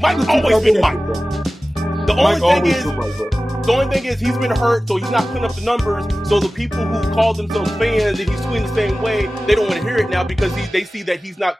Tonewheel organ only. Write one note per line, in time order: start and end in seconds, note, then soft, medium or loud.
0.06 0.55 A3 medium
0.06 0.55 E4 medium
0.06 0.55 G4 loud
0.82 1.42 G#3 medium
0.82 1.42 D4 medium
0.82 1.43 G4 medium
1.75 2.26 G#3 medium
1.75 2.26 D4 medium
1.75 2.26 G4 medium
2.53 3.02 G#3 medium
2.53 3.03 D4 medium
2.53 3.03 G4 loud
2.69 2.98 G5 medium
3.00 3.29 D5 medium
3.31 3.91 B3 medium
3.31 3.91 C4 medium
3.31 3.91 G4 medium
4.24 4.74 B3 loud
4.24 4.74 C4 medium
4.24 4.75 G4 loud
5.02 5.51 B3 medium
5.02 5.51 C4 medium
5.02 5.52 G4 loud
5.78 6.38 G#3 medium
5.78 6.38 D4 medium
5.78 6.39 G4 medium
6.71 7.21 G#3 medium
6.71 7.21 D4 medium
6.71 7.22 G4 loud
7.50 7.99 G#3 loud
7.50 7.99 D4 medium
7.50 7.99 G4 loud
7.65 7.94 E5 medium
7.97 8.25 G#5 medium
8.27 10.27 B3 medium
8.27 10.27 C4 medium
8.27 10.27 G4 medium
10.38 10.64 B3 medium
10.38 10.64 C4 medium
10.38 10.64 G4 medium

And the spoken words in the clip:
Mike's Since always been Mike. bro. The Mike only thing is Mike, bro. the only thing is he's been hurt, so he's not putting up the numbers. So the people who call themselves fans and he's tweeting the same way, they don't want to hear it now because he they see that he's not